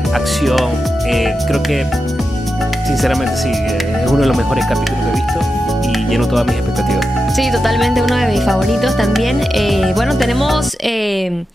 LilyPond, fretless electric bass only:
\new Staff \with { instrumentName = "Fretless electric bass" } { \clef bass \time 4/4 \key b \dorian \tempo 4 = 112 d,4. r16 a,,16 a,,8 d,4 d,8 | a,,4.~ a,,16 e,,8. e,,4 a,,8~ | a,,4. r16 e,,16 e,,8 a,,4 b,,8 | b,,4.~ b,,16 fis,,8. fis,,4 b,,8~ |
b,,4. r16 fis,,16 fis,,8 b,,4 b,,8 | }